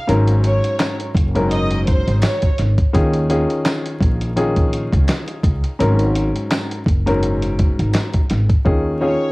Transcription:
0.08 G#1 G#2 F#3 C#4 A#4, closed hi-hat
0.28 closed hi-hat
0.43 C#5, closed hi-hat
0.64 closed hi-hat
0.79 snare, clap, closed hi-hat, tambourine
1.00 closed hi-hat
1.15 F#1, kick, closed hi-hat
1.35 G#2 F#3 C#4 A#4, closed hi-hat
1.51 D#5, closed hi-hat
1.71 closed hi-hat
1.87 C5, kick, closed hi-hat
2.08 G#1, closed hi-hat
2.22 C#5, snare, clap, closed hi-hat, tambourine
2.42 kick, closed hi-hat
2.58 G#1, snare, closed hi-hat
2.78 kick, closed hi-hat
2.93 D#2 D#3 C#4 F4 G#4, kick, closed hi-hat
3.13 closed hi-hat
3.29 D#3 C#4 F4 G#4, closed hi-hat
3.50 closed hi-hat
3.65 snare, clap, closed hi-hat, tambourine
3.85 closed hi-hat
4.00 A#1, kick, closed hi-hat
4.21 closed hi-hat
4.36 D#3 C#4 F4 G#4, closed hi-hat
4.56 kick, closed hi-hat
4.73 closed hi-hat
4.93 C#2, kick, closed hi-hat
5.08 snare, clap, closed hi-hat, tambourine
5.28 closed hi-hat
5.43 C#2, kick, closed hi-hat
5.64 closed hi-hat
5.79 G#1 G#2 F#3 C#4 A#4, closed hi-hat
5.99 closed hi-hat
6.16 closed hi-hat
6.36 closed hi-hat
6.51 snare, clap, closed hi-hat, tambourine
6.71 closed hi-hat
6.86 F#1, kick, closed hi-hat
7.06 G#2 F#3 C#4 A#4, closed hi-hat
7.23 closed hi-hat
7.42 closed hi-hat
7.59 kick, closed hi-hat
7.79 G#1, closed hi-hat
7.93 snare, clap, closed hi-hat, tambourine
8.14 kick, closed hi-hat
8.30 G#1, snare, closed hi-hat
8.50 kick, closed hi-hat
8.65 D#2 D#3 C#4 F4 G#4, kick
9.01 D#3 C#4 F4 G#4 C#5

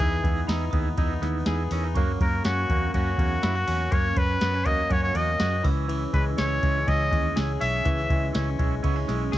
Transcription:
Already playing: B3 D#4 G#4 C#6
0.00 E2 E3 G#3 B3 D#4 E4 B4, kick, ride
0.22 E2 G#3 B3 D#4 E4 G#4, kick, ride
0.47 E2 D#4 E4 G#4 B5, snare, ride
0.71 D#2 G#3 B3 D#4 E4 G#4 D#6, kick, ride
0.97 E2 E3 G#3 B3 D#4 E4 G#4, kick, ride
1.21 D#2 G#3 B3 D#4 E4 G#4, snare, ride
1.46 E2 E3 G#3 B3 D#4 E4 G#4, snare, ride
1.71 E2 C#4 D#4 E4 A#4, open hi-hat, ride
1.84 D#4
1.95 F#2 C#3 F#3 A#3 C#4 F#4 A#4 C#6, kick, ride
2.20 F#2 A#3 C#4 F#4 A#4, kick, ride
2.44 F#2 C#4 F#4 G#4, snare, ride
2.69 E2 F#3 A#3 C#4 F#4 A#4, kick, ride
2.94 F#2 C#3 F#3 A#3 C#4 F#4 A#4, kick, ride
3.18 E2 F#3 A#3 C#4 F#4 G#4, kick, ride
3.43 F#2 C#3 F#3 A#3 C#4 E4 F#4 A#4, snare, ride
3.55 F#4
3.67 E2 F#3 A#3 C#4 F#4 A#4, open hi-hat, ride
3.92 F#2 C#3 F#3 A#3 C#4 F#4 A#4 C#5, kick, ride
4.16 F#2 F#3 C#4 F#4 A#4 B4, kick, ride
4.41 F#2 B3 C#4 F#4 A#4, snare, ride
4.54 C#4
4.65 E2 F#3 A#3 C#4 F#4 A#4 D#5, kick, ride
4.90 F#2 C#3 F#3 A#3 C#4 F#4 A#4 C#5, kick, ride
5.03 C#5
5.14 E2 F#3 A#3 C#4 F#4 C#5 D#5, ride
5.39 F#2 C#3 F#3 A#3 C#4 F#4 G#4, snare, ride
5.64 C#2 C#3 E3 G#3 C#4 E4 G#4 E6, kick, open hi-hat, ride
5.88 E3, ride
6.12 C#2 E3 G#3 C#4 B4, kick, ride
6.16 E4 G#4
6.37 C#2 C#4 E4 G#4 C#5, snare, ride
6.62 C#2 G#3 C#4 E4 G#4, kick, ride
6.86 C#2 C#3 E3 G#3 C#4 E4 G#4 D#5, kick, ride
7.11 D#2 E3 G#3 C#4 E4 G#4, kick, ride
7.36 C#2 C#3 E3 G#3 C#4 E4 G#4, snare, ride
7.60 B1 C#4 E4 G#4 E5, open hi-hat, ride
7.85 C#2 C#3 E3 G#3 C#4 E4 G#4, kick, ride
8.10 C#2 G#3 C#4 E4 G#4, kick, ride
8.14 E3
8.33 C#2 C#4 E4 G#4, snare, ride
8.59 B1 E3 G#3 C#4 E4 G#4, kick, ride
8.83 C#2 C#3 E3 G#3 B3 C#4 E4 G#4 C#6, kick, ride
8.96 C#4
9.08 B1 E3 G#3 C#4 E4 G#4, snare, ride
9.32 C#2 C#3 E3 C#4 E4 G#4, snare, ride

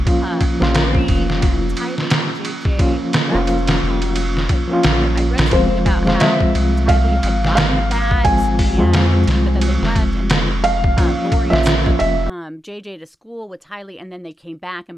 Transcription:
0.05 F3 A#3 C#4 F4, kick, ride
0.41 kick, ride
0.60 A#1 F3 A#3 C#4 F4, snare
0.75 snare, ride
0.95 kick
1.08 F1, kick, ride
1.30 snare
1.42 kick, ride
1.77 ride
1.98 snare
2.10 snare, ride
2.45 ride
2.65 kick
2.78 F3 A#3 C#4 F4, kick, ride
3.13 snare, ride
3.32 F1 F3 A#3 C#4 F4
3.47 ride
3.67 snare, ride
3.83 F1
4.02 ride
4.16 ride
4.37 snare
4.49 kick, ride
4.68 F3 A#3 C#4
4.73 F4
4.83 A#1, snare, ride
5.17 ride
5.38 A#1, snare, ride
5.51 F1 F3 G#3 C4 F4 C5, kick, ride
5.86 kick, ride
6.05 F3 G#3 C4 F4, snare
6.20 E5, snare, ride
6.41 kick
6.55 C2, ride
6.88 F5, kick, ride
7.23 G#1, ride
7.45 snare
7.55 F5, snare, ride
7.91 ride
8.11 kick
8.23 F3 G#3 C4 F4 G#5, kick, ride
8.59 kick, open hi-hat
8.78 F2 F3 G#3 C4 F4
8.93 snare, ride
9.27 C2, snare, ride
9.61 ride
9.82 F1, snare
9.96 kick, ride
10.30 snare, ride
10.64 F5, ride
10.84 kick
10.97 F3 A#3 C#4 F4, kick, ride
11.32 kick, ride
11.50 A#1 F3 A#3 C#4 F4 E5, snare
11.66 snare, ride
11.86 kick
11.99 F1 E5, ride

